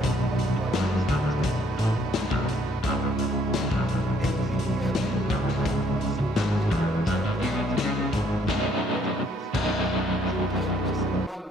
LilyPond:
<<
  \new Staff \with { instrumentName = "Transistor combo organ" } { \time 4/4 \key b \mixolydian \tempo 4 = 85 << { b'1~ | b'1~ | b'1 | <a dis' fis' b'>1 | } \\ { <a dis' fis'>1 | <gis cis' e'>1~ | <gis cis' e'>1 | r1 | } >> }
  \new Staff \with { instrumentName = "Overdriven electric guitar" } { \clef bass \time 4/4 \key b \mixolydian b,,8. b,,16 fis,8 d,8 b,,8 a,16 b,,8 b,,16 b,,8 | cis,4~ cis,16 b,,2~ b,,16 cis,8~ | cis,8. cis,16 gis,8 e,8 fis,16 gis,16 b,8 cis8 gis,8 | <b,, fis, b, fis a dis'>16 r4 r16 <b,, fis, b, fis a dis'>2~ <b,, fis, b, fis a dis'>8 | }
  \new Staff \with { instrumentName = "Picked electric bass" } { \clef bass \time 4/4 \key b \mixolydian b,,,8. b,,,16 fis,,8 d,,8 b,,,8 a,,16 b,,,8 b,,,16 b,,,8 | cis,,4~ cis,,16 b,,,2~ b,,,16 cis,,8~ | cis,,8. cis,,16 gis,,8 e,,8 fis,,16 gis,,16 b,,8 cis,8 gis,,8 | b,,,16 r4 r16 b,,,2~ b,,,8 | }
  \new DrumStaff \with { instrumentName = "Drums" } \drummode { \time 4/4 <hh bd>8 hh8 <hh sn>8 <hh bd>8 <hh bd>8 hh8 <hh sn>16 bd16 hh8 | <hh bd>8 hh8 <hh sn>16 bd16 hh8 <hh bd>8 hh8 <hh sn>8 <hh bd>16 sn16 | <hh bd>8 hh8 <hh sn>8 <hh bd>8 <hh bd>8 <hh sn>8 <hh sn>8 <hh bd>8 | <bd sn>4 r8 <cymc bd>8 r4 r4 | }
>>